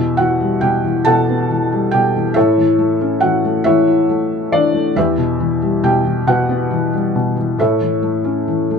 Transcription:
0.00 2.32 E2 medium
0.00 0.61 B2 soft
0.00 0.16 E4 medium
0.00 0.16 G4 medium
0.00 0.15 B4 medium
0.00 0.19 E5 medium
0.17 0.83 E3 soft
0.17 0.60 F#4 medium
0.17 0.63 F#5 medium
0.40 1.71 G3 soft
0.61 1.05 B2 soft
0.61 1.04 G4 medium
0.61 1.07 G5 medium
0.84 1.49 E3 soft
1.05 1.93 B2 medium
1.05 1.89 A4 medium
1.05 1.89 F#5 medium
1.05 1.95 A5 medium
1.29 2.33 B3 soft
1.50 2.14 E3 medium
1.72 2.34 G3 soft
1.91 2.35 B2 soft
1.91 2.33 G4 medium
1.91 2.36 G5 medium
2.16 2.36 E3 soft
2.34 4.92 A2 medium
2.34 3.18 E4 medium
2.34 3.18 A4 medium
2.34 3.18 C#5 medium
2.34 3.23 E5 medium
2.58 3.22 E3 soft
2.79 3.43 A3 soft
3.01 4.70 C#4 soft
3.20 3.65 E3 soft
3.20 3.62 F#4 medium
3.20 3.66 F#5 medium
3.45 4.08 A3 medium
3.64 4.51 E3 medium
3.64 3.86 E4 medium
3.64 4.49 C#5 medium
3.64 4.54 E5 medium
3.87 4.93 E4 soft
4.09 4.73 A3 soft
4.52 4.95 E3 soft
4.52 4.94 D4 medium
4.52 4.97 D5 medium
4.74 4.95 A3 medium
4.96 7.55 E2 medium
4.96 5.80 E4 medium
4.96 5.81 G4 medium
4.96 5.80 B4 medium
4.96 5.86 E5 medium
5.18 5.82 B2 soft
5.40 6.03 E3 medium
5.62 6.92 G3 soft
5.84 6.26 B2 medium
5.84 6.25 G4 medium
5.84 6.29 G5 medium
6.05 6.69 E3 medium
6.27 7.14 B2 medium
6.27 7.56 F#4 medium
6.27 7.56 B4 medium
6.27 7.63 F#5 medium
6.49 7.56 B3 soft
6.71 7.35 E3 medium
6.93 7.57 G3 soft
7.15 7.58 B2 soft
7.37 7.58 E3 soft
7.58 8.78 A2 medium
7.58 8.78 E4 medium
7.58 8.78 A4 soft
7.58 8.78 C#5 soft
7.58 8.78 E5 medium
7.81 8.46 E3 soft
8.02 8.69 A3 soft
8.24 8.78 C#4 soft
8.48 8.78 E3 soft
8.71 8.78 A3 medium

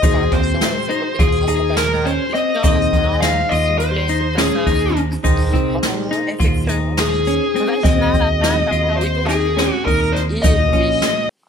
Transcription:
0.02 0.28 D#2 loud
0.02 0.21 D#4 medium
0.02 2.59 F#4 medium
0.02 2.59 G#4 medium
0.02 0.33 G#4 medium
0.02 2.59 C5 medium
0.02 kick loud
0.02 closed hi-hat medium
0.02 shaker medium
0.32 0.56 D#2 medium
0.32 0.67 C4 medium
0.32 1.22 C5 medium
0.32 kick medium
0.32 closed hi-hat medium
0.61 snare loud
0.61 closed hi-hat medium
0.61 shaker soft
0.89 1.07 D#4 medium
0.89 closed hi-hat medium
1.19 2.17 D#2 medium
1.19 1.36 F4 medium
1.19 1.46 G#4 medium
1.19 kick loud
1.19 snare soft
1.19 closed hi-hat medium
1.48 1.83 D#4 medium
1.48 1.77 G#4 medium
1.48 closed hi-hat medium
1.48 shaker soft
1.77 2.04 A#4 medium
1.77 snare loud
1.77 closed hi-hat medium
2.05 2.23 C#4 medium
2.05 2.32 C5 medium
2.05 closed hi-hat medium
2.34 2.52 C4 medium
2.34 2.62 D#5 medium
2.34 closed hi-hat medium
2.63 2.88 D#2 medium
2.63 5.20 D#3 medium
2.63 2.99 C4 medium
2.63 5.20 D#4 medium
2.63 5.20 G#4 medium
2.63 5.20 C5 medium
2.63 3.23 D#5 medium
2.63 kick loud
2.63 closed hi-hat medium
2.63 shaker medium
2.93 3.42 D#2 medium
2.93 kick medium
2.93 closed hi-hat medium
3.21 3.39 D#4 medium
3.21 3.51 F5 medium
3.21 snare loud
3.21 closed hi-hat medium
3.49 4.49 D#2 medium
3.49 3.86 F4 medium
3.49 3.78 D#5 medium
3.49 closed hi-hat medium
3.78 4.39 C5 medium
3.78 closed hi-hat medium
4.08 4.27 D#4 medium
4.08 closed hi-hat medium
4.08 shaker soft
4.37 4.55 C#4 medium
4.37 4.99 G#4 medium
4.37 snare loud
4.37 closed hi-hat medium
4.67 5.15 D#2 medium
4.67 5.01 D#4 medium
4.67 kick medium
4.67 snare soft
4.67 closed hi-hat medium
4.96 closed hi-hat medium
5.23 5.54 D#2 loud
5.23 7.80 D#3 medium
5.23 7.80 D#4 medium
5.23 5.42 D#4 medium
5.23 7.80 G#4 medium
5.23 7.80 C5 medium
5.23 kick loud
5.23 closed hi-hat medium
5.23 shaker medium
5.53 5.78 C2 medium
5.53 5.88 C4 medium
5.53 kick medium
5.53 closed hi-hat medium
5.83 snare loud
5.83 closed hi-hat medium
6.11 6.28 D#4 medium
6.11 snare soft
6.11 closed hi-hat medium
6.40 7.38 D#2 medium
6.40 6.57 F4 medium
6.40 kick loud
6.40 closed hi-hat medium
6.69 7.03 D#4 medium
6.69 closed hi-hat medium
6.69 shaker soft
6.97 7.88 G#4 medium
6.97 snare loud
6.97 closed hi-hat medium
7.27 7.44 C#4 medium
7.27 closed hi-hat medium
7.56 7.73 C4 medium
7.56 closed hi-hat medium
7.83 8.09 D#2 medium
7.83 8.19 C4 loud
7.83 10.40 C4 medium
7.83 10.40 F#4 medium
7.83 10.41 G#4 medium
7.83 8.97 D#5 loud
7.83 kick loud
7.83 closed hi-hat medium
7.83 shaker medium
8.13 8.62 D#2 medium
8.13 kick medium
8.13 closed hi-hat medium
8.43 8.60 D#4 medium
8.43 snare loud
8.43 closed hi-hat medium
8.71 9.69 D#2 medium
8.71 9.06 F4 medium
8.71 closed hi-hat medium
8.97 9.28 C5 medium
8.97 closed hi-hat medium
9.25 9.46 D#4 medium
9.25 9.73 G#4 medium
9.25 shaker soft
9.30 snare soft
9.30 closed hi-hat medium
9.57 9.75 C#4 medium
9.57 snare loud
9.57 closed hi-hat medium
9.73 9.85 F#4 medium
9.85 10.36 D#2 medium
9.85 10.22 D#4 medium
9.85 10.16 A#4 medium
9.85 kick medium
9.85 closed hi-hat medium
10.12 10.21 C5 medium
10.12 snare soft
10.12 closed hi-hat medium
10.42 10.73 D#2 loud
10.42 11.29 D#3 medium
10.42 11.29 A#3 medium
10.42 11.29 C#4 medium
10.42 10.62 D#4 medium
10.42 11.29 F#4 medium
10.42 11.29 D#5 medium
10.42 kick loud
10.42 closed hi-hat medium
10.42 shaker medium
10.73 10.98 A#1 medium
10.73 11.08 C#4 medium
10.73 kick medium
10.73 closed hi-hat medium
10.73 shaker soft
11.02 snare loud
11.02 closed hi-hat medium
11.02 shaker soft

